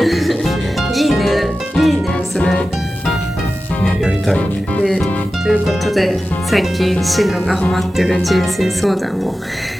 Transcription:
0.00 0.80 A#4 medium
0.00 0.45 C5 medium
0.11 0.25 F2 medium
0.11 2.09 G#4 medium
0.11 long guiro medium
0.44 0.70 C2 loud
0.44 0.56 C4 medium
0.44 0.56 F4 medium
0.44 0.56 G#4 medium
0.44 1.33 C5 medium
0.44 high conga medium
0.44 short guiro medium
0.60 short guiro medium
0.76 0.90 C2 medium
0.76 0.88 C4 medium
0.76 0.89 F4 medium
0.76 0.89 G#4 medium
0.76 2.22 F5 loud
0.76 high conga soft
0.76 low conga medium
0.76 long guiro medium
1.09 1.36 C2 medium
1.09 1.32 C4 medium
1.09 1.32 F4 medium
1.09 1.33 G#4 medium
1.09 1.17 D#5 loud
1.09 high conga medium
1.09 short guiro medium
1.25 1.66 C#5 loud
1.25 short guiro medium
1.42 1.55 A#1 loud
1.42 high conga soft
1.42 long guiro medium
1.60 1.66 C5 medium
1.74 2.01 F2 loud
1.74 1.86 C#4 medium
1.74 1.86 F4 medium
1.74 1.86 A#4 medium
1.74 3.61 A#4 medium
1.74 high conga medium
1.74 short guiro medium
1.91 short guiro medium
2.07 2.20 F2 medium
2.07 2.18 C#4 medium
2.07 2.19 F4 medium
2.07 2.19 C#5 medium
2.07 high conga soft
2.07 low conga medium
2.07 long guiro medium
2.39 2.65 F2 medium
2.39 2.62 C#4 medium
2.39 2.62 F4 medium
2.39 2.63 A#4 medium
2.39 high conga medium
2.39 short guiro medium
2.55 short guiro medium
2.72 2.85 D#2 loud
2.72 4.08 G5 loud
2.72 high conga soft
2.72 long guiro medium
3.05 3.31 A#1 loud
3.05 3.16 D#4 medium
3.05 3.16 G4 medium
3.05 3.16 A#4 medium
3.05 4.09 F5 loud
3.05 high conga medium
3.05 short guiro medium
3.21 short guiro medium
3.37 3.50 A#1 medium
3.37 3.48 D#4 medium
3.37 3.49 G4 medium
3.37 3.49 A#4 medium
3.37 3.87 D#5 medium
3.37 high conga soft
3.37 low conga medium
3.37 long guiro medium
3.69 3.96 A#1 medium
3.69 3.93 D#4 medium
3.69 3.93 G4 medium
3.69 3.93 C5 medium
3.69 high conga medium
3.69 short guiro medium
3.85 3.93 D#5 medium
3.85 short guiro medium
4.02 4.15 C2 loud
4.02 5.40 E5 medium
4.02 high conga soft
4.02 low conga medium
4.02 long guiro medium
4.34 4.61 G2 loud
4.34 4.46 E4 medium
4.34 4.46 G4 medium
4.34 4.47 C5 medium
4.34 high conga medium
4.34 short guiro medium
4.51 short guiro medium
4.67 4.81 G2 medium
4.67 4.79 E4 medium
4.67 4.79 G4 medium
4.67 4.79 C5 medium
4.67 high conga soft
4.67 low conga medium
4.67 long guiro medium
5.00 5.26 G2 medium
5.00 5.23 E4 medium
5.00 5.23 G4 medium
5.00 5.23 C5 medium
5.00 high conga medium
5.00 low conga medium
5.00 short guiro medium
5.16 short guiro medium
5.32 5.85 F2 medium
5.32 6.78 F5 medium
5.32 high conga soft
5.32 long guiro medium
5.49 5.55 F4 medium
5.49 5.55 G#4 medium
5.49 5.55 C5 medium
5.65 5.88 F4 medium
5.65 5.88 G#4 medium
5.65 5.89 C5 medium
5.65 5.82 C5 medium
5.65 high conga medium
5.65 short guiro medium
5.82 5.88 C5 medium
5.82 short guiro medium
5.98 6.11 G#2 medium
5.98 7.29 G#4 medium
5.98 high conga soft
5.98 long guiro medium
6.15 6.28 F2 medium
6.30 6.57 F2 medium
6.30 6.48 F4 medium
6.30 6.48 G#4 medium
6.30 6.48 C5 medium
6.30 high conga medium
6.30 short guiro medium
6.47 6.55 A#4 medium
6.47 short guiro medium
6.63 7.16 F2 loud
6.63 7.95 C5 medium
6.63 high conga soft
6.63 long guiro medium
6.80 6.86 F4 medium
6.80 6.86 G#4 medium
6.80 6.86 C5 medium
6.96 7.19 F4 medium
6.96 7.19 G#4 medium
6.96 7.19 C5 medium
6.96 high conga medium
6.96 short guiro medium
7.12 8.84 A#4 medium
7.12 short guiro medium
7.28 7.42 G#2 medium
7.28 8.84 G#4 medium
7.28 high conga soft
7.28 long guiro medium
7.45 7.58 F2 medium
7.61 7.88 F2 medium
7.61 7.79 F4 medium
7.61 7.79 G#4 medium
7.61 7.79 C5 medium
7.61 high conga medium
7.61 short guiro medium
7.78 short guiro medium
7.94 8.46 F2 medium
7.94 8.60 C5 medium
7.94 high conga soft
7.94 long guiro medium
8.11 8.16 F4 medium
8.11 8.16 G#4 medium
8.11 8.17 A#4 medium
8.27 8.50 F4 medium
8.27 8.50 G#4 medium
8.27 8.50 C5 medium
8.27 8.34 F5 medium
8.27 high conga medium
8.27 short guiro medium
8.43 8.84 D#5 medium
8.43 short guiro medium
8.59 8.72 G#2 medium
8.59 8.84 C5 medium
8.59 high conga soft
8.59 long guiro medium
8.76 8.84 F2 medium

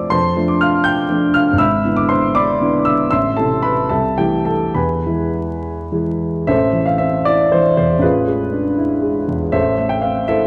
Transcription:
0.00 0.14 A2 medium
0.00 0.14 F3 soft
0.00 0.14 A3 soft
0.00 0.13 C4 medium
0.00 0.12 C5 medium
0.00 0.14 D5 medium
0.00 0.14 E5 medium
0.00 0.12 A5 medium
0.00 0.10 C6 medium
0.00 0.14 D6 medium
0.00 0.14 E6 medium
0.10 0.35 F2 medium
0.10 0.46 C5 medium
0.10 0.46 A5 medium
0.10 0.48 C6 loud
0.36 1.06 F3 soft
0.36 1.06 A3 soft
0.36 1.06 D4 soft
0.48 0.60 D6 medium
0.61 0.84 F5 medium
0.61 0.85 F6 medium
0.84 1.31 G5 medium
0.84 1.34 G6 loud
1.09 1.56 F3 soft
1.09 1.56 A3 soft
1.09 1.56 D4 medium
1.34 1.58 F5 medium
1.34 1.59 F6 medium
1.53 1.81 G#1 medium
1.58 1.95 E5 medium
1.58 1.95 B5 medium
1.58 1.97 E6 medium
1.84 2.57 D3 soft
1.84 2.57 B3 soft
1.84 2.57 E4 soft
1.96 2.10 D6 medium
2.09 2.34 C5 medium
2.09 2.35 C6 medium
2.35 2.82 D5 medium
2.35 2.83 B5 medium
2.35 2.86 D6 loud
2.61 3.07 D3 medium
2.61 3.07 B3 medium
2.61 3.08 E4 medium
2.85 3.09 E5 medium
2.85 3.09 E6 medium
3.11 3.37 A1 medium
3.11 3.36 E5 medium
3.11 3.36 C6 medium
3.11 3.37 E6 medium
3.37 3.86 C3 soft
3.37 3.87 A3 soft
3.37 3.87 E4 soft
3.37 3.62 A4 medium
3.37 3.63 A5 medium
3.62 3.89 B4 medium
3.62 3.90 B5 medium
3.89 4.17 C2 medium
3.89 4.16 A4 medium
3.89 4.16 E5 medium
3.89 4.18 A5 medium
4.18 4.73 E3 soft
4.18 4.73 A3 soft
4.18 4.73 E4 medium
4.18 4.45 G4 medium
4.18 4.47 G5 medium
4.45 4.74 A4 medium
4.45 4.76 A5 medium
4.74 5.05 E2 medium
4.74 6.16 B4 medium
4.74 6.16 G#5 medium
4.74 6.19 B5 medium
5.06 5.88 E3 soft
5.06 5.88 G#3 soft
5.06 5.88 E4 soft
5.92 6.44 E3 soft
5.92 6.44 G#3 soft
5.92 6.44 E4 soft
6.47 7.97 A1 medium
6.47 6.85 A4 medium
6.47 6.85 C5 medium
6.47 6.87 E5 medium
6.73 7.16 E3 soft
6.86 7.00 F5 medium
6.98 7.43 C4 medium
6.98 7.26 E5 medium
7.25 7.69 E4 medium
7.25 7.53 D5 medium
7.52 7.94 E3 medium
7.52 7.76 C5 medium
7.77 8.03 E2 soft
7.77 8.03 C5 medium
7.99 9.47 A1 medium
7.99 9.28 B4 medium
8.03 9.24 F4 medium
8.03 9.24 G#4 medium
8.27 8.68 G#3 soft
8.52 8.93 D4 soft
8.78 9.18 E4 medium
9.02 9.43 G#3 medium
9.28 9.53 E2 soft
9.52 10.47 A1 medium
9.52 9.88 A4 medium
9.52 9.88 C5 medium
9.52 9.90 E5 medium
9.78 10.18 A3 soft
9.89 10.02 G5 medium
10.01 10.44 C4 soft
10.01 10.28 F5 medium
10.28 10.47 E4 medium
10.28 10.47 A4 medium
10.28 10.47 C5 medium
10.28 10.47 E5 medium

